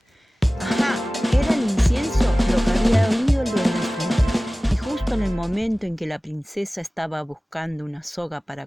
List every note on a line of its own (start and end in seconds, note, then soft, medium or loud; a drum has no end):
0.42 1.30 G3 medium
0.42 1.30 A#3 medium
0.42 1.30 C4 medium
0.42 1.30 F4 medium
0.42 1.30 A4 loud
0.42 kick loud
0.42 closed hi-hat medium
0.60 closed hi-hat medium
0.70 snare soft
0.78 snare loud
0.78 closed hi-hat medium
0.88 snare medium
0.96 closed hi-hat medium
1.14 closed hi-hat medium
1.23 snare soft
1.32 1.41 G1 loud
1.32 1.42 G3 medium
1.32 1.42 A#3 medium
1.32 1.42 C4 medium
1.32 1.42 F4 medium
1.32 1.42 A4 loud
1.32 kick medium
1.32 closed hi-hat medium
1.41 snare soft
1.50 snare loud
1.50 closed hi-hat medium
1.59 snare soft
1.68 closed hi-hat medium
1.77 1.85 A#1 loud
1.77 snare medium
1.85 2.73 G3 medium
1.85 2.73 A#3 medium
1.85 2.73 C4 medium
1.85 2.73 F4 medium
1.85 2.73 A4 loud
1.85 kick loud
1.85 closed hi-hat medium
1.95 snare soft
2.03 closed hi-hat medium
2.13 2.41 G1 loud
2.21 snare loud
2.21 closed hi-hat medium
2.39 2.92 D1 medium
2.39 snare loud
2.39 closed hi-hat medium
2.48 snare loud
2.48 closed hi-hat medium
2.57 snare loud
2.57 closed hi-hat medium
2.66 snare loud
2.66 closed hi-hat medium
2.75 2.85 G3 medium
2.75 2.85 A#3 medium
2.75 2.85 C4 medium
2.75 2.85 F4 medium
2.75 2.85 A4 loud
2.75 snare loud
2.75 closed hi-hat medium
2.85 snare loud
2.85 closed hi-hat medium
2.92 3.02 G2 loud
2.92 snare loud
2.92 closed hi-hat medium
3.02 snare soft
3.11 snare medium
3.11 closed hi-hat medium
3.28 4.16 A3 medium
3.28 4.16 C4 medium
3.28 4.16 E4 medium
3.28 4.16 A4 medium
3.28 4.16 C5 loud
3.28 kick loud
3.28 closed hi-hat medium
3.46 closed hi-hat medium
3.56 snare soft
3.64 snare loud
3.64 closed hi-hat medium
3.74 snare medium
3.82 snare medium
3.82 closed hi-hat medium
4.00 closed hi-hat medium
4.10 snare medium
4.18 4.27 G1 loud
4.18 4.27 A3 medium
4.18 4.27 C4 medium
4.18 4.27 E4 medium
4.18 4.28 A4 medium
4.18 4.27 C5 loud
4.18 kick loud
4.18 closed hi-hat medium
4.27 snare soft
4.34 snare loud
4.34 closed hi-hat loud
4.46 snare soft
4.53 closed hi-hat medium
4.63 4.71 G1 loud
4.63 snare medium
4.71 5.59 A3 medium
4.71 5.59 C4 medium
4.71 5.59 E4 medium
4.71 5.59 A4 medium
4.71 5.59 C5 loud
4.71 kick loud
4.71 closed hi-hat medium
4.81 snare soft
4.89 closed hi-hat medium
4.99 5.27 G1 loud
5.07 snare loud
5.07 closed hi-hat medium
5.25 5.45 D1 loud
5.25 closed hi-hat medium
5.43 5.52 G1 medium
5.43 closed hi-hat medium
5.52 snare medium
5.61 kick medium
5.61 closed hi-hat medium
5.70 5.78 D2 medium
5.70 6.12 A3 loud
5.70 6.12 C4 medium
5.70 6.12 E4 medium
5.70 6.12 A4 medium
5.70 6.12 C5 loud
5.70 snare soft
5.79 6.13 G1 loud
5.79 snare loud
5.79 closed hi-hat medium
5.88 snare soft
5.96 closed hi-hat medium
6.06 snare medium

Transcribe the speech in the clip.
Ajá, era el incienso lo que había olido el duende azul, y justo en el momento en que la princesa estaba buscando una soga para